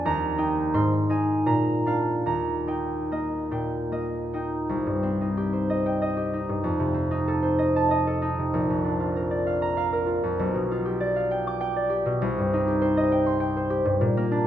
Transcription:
harp
Already playing: A#3
0.05 D#2 A#5
0.38 D#4 G5
0.74 G#2 C6
1.10 D#4 G#5
1.46 A#2 A#5
1.86 D4 F5
2.26 D#2 A#5
2.67 D#4 G5
3.12 A#3 D#5
3.51 A#2 G5
3.92 A#3 D#5
4.34 D#4 G5
4.69 C2
4.87 G2
5.03 C4
5.21 D#4
5.37 G4
5.53 C5
5.70 D#5
5.86 G5
6.02 D#5
6.17 G4
6.33 D#4
6.49 G2
6.64 F2
6.79 C3
6.94 C4
7.11 D#4
7.28 A4
7.43 C5
7.59 D#5
7.76 A5
7.91 D#5
8.07 A4
8.22 D#4
8.39 C3
8.54 A#1
8.70 F2
8.84 D4
9.00 F4
9.16 A#4
9.31 D5
9.47 F5
9.62 A#5
9.77 F5
9.93 A#4
10.06 F4
10.24 F2
10.39 B1
10.54 B2
10.71 F4
10.85 G4
11.01 D5
11.16 F5
11.31 G5
11.47 D6
11.61 G5
11.76 D5
11.90 G4
12.06 B2
12.22 C2
12.39 G2
12.53 D#4
12.68 G4
12.82 C5
12.97 D#5
13.12 G5
13.26 C6
13.40 G5
13.57 C5
13.70 G4
13.85 G2
14.01 A#2
14.17 A#3
14.32 D4

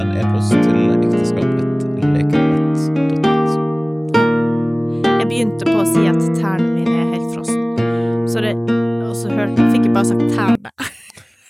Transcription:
hollow-body jazz guitar
Already playing: G2 F3 D#4 F4
0.22 G#2
0.51 A#2 F3 G#3 D4
1.13 G#3
1.42 C3
2.02 D3
2.33 D#3 A#3 C#4 G4
2.96 C#4
3.24 A#3 G4
4.14 A#2 A#4
5.04 A#3 G4
5.66 E4
5.95 E3 A#3
6.59 A#3
6.86 A#3
7.48 A#3
7.78 A#2 A#3
8.68 A#3
9.30 C#4
9.57 A#2 A#3 D4 F4
10.20 D4
10.48 A#3 F4

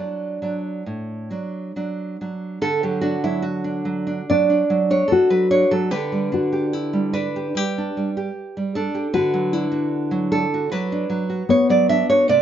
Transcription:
nylon-string guitar
Already playing: D4
0.00 F#3 D4
0.42 F#3 D4
0.86 A2
1.31 F#3 D4
1.76 F#3 D4
2.21 F#3 D4
2.62 D3 A4
2.83 F#3 G4
3.01 D4 F#4
3.24 F#3 E4
3.42 F#4
3.64 D4
3.85 F#3
4.07 D4
4.30 F#3 D4 D5
4.50 D4
4.70 F#3
4.90 D4 C#5
5.08 A4
5.12 F#4
5.30 F#3 B4
5.51 D4 C#5
5.71 F#3 A4
5.91 D3 G4 B4
6.12 G3
6.32 D4 F#4
6.53 G4
6.73 E4
6.93 G3
7.13 D4 B4
7.36 G4
7.55 G3 G4
7.78 D4
7.97 G3
8.17 G4
8.57 G3
8.75 D4 A4
8.95 G4
9.14 D3 F#4 B4
9.34 F#3
9.53 D4 E4
9.72 F#4
10.11 F#3
10.32 D4 A4
10.54 F#4
10.72 F#3 D4 B4
10.92 D4
11.10 F#3
11.30 F#4
11.49 B3 C#5
11.70 F#3 D5
11.89 D4 E5
12.09 F#4 C#5
12.28 C3 A3 D5

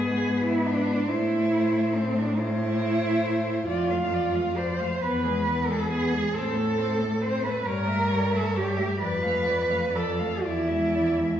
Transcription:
cello
Already playing: G#2 B3 G#4 B4
0.45 E4
0.66 D4
1.08 A2 A3 E4 C5
1.95 C4
2.17 D4
2.38 A3 E4 C5
3.66 F2 F4
3.70 F3 D5
3.90 A3 F5
4.12 F3 D5
4.34 A3 F5
4.57 F3 C5 D5
4.80 A3 F5
5.01 E2 B3 B4
5.24 G#3 G#4
5.47 B3 B4
5.68 G#3 G#4 A4
5.90 B3 G#4 B4
6.12 G#3 G#4
6.32 A2 C4 A4
6.36 C5
6.53 A3 A4
6.76 C4 C5
6.98 A3 A4
7.20 C4 C5
7.42 A3 A4 B4
7.65 G2 G3 A#4 C#5
7.87 A3 E5
8.10 G3 C#5
8.32 A3 A4 E5
8.54 G3 G4 C#5
8.77 A3 E5
9.00 F2 F3 B4 D5
9.23 A3 F5
9.46 F3 D5
9.70 A3 F5
9.92 F3 A4 D5
10.19 A3 F5
10.45 E2 F3 E4 D5
10.68 G#3 E5
10.93 F3 D5
11.19 G#3 E5

